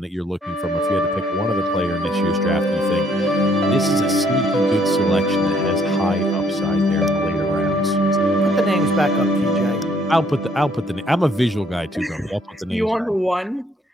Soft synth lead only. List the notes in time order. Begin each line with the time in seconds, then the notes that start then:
0.41 D5
1.22 D5
2.04 B4
2.45 C5
3.27 D5
3.70 E5
4.53 B4
6.98 D5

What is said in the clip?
that you're looking from? If you had to pick one other player in this year's draft, you think this is a sneaky good selection that has high upside there in the later rounds. Put the names back up, TJ. I'll put the I'll put the na- I'm a visual guy too, Grumpy. I'll put the names. You back. want one?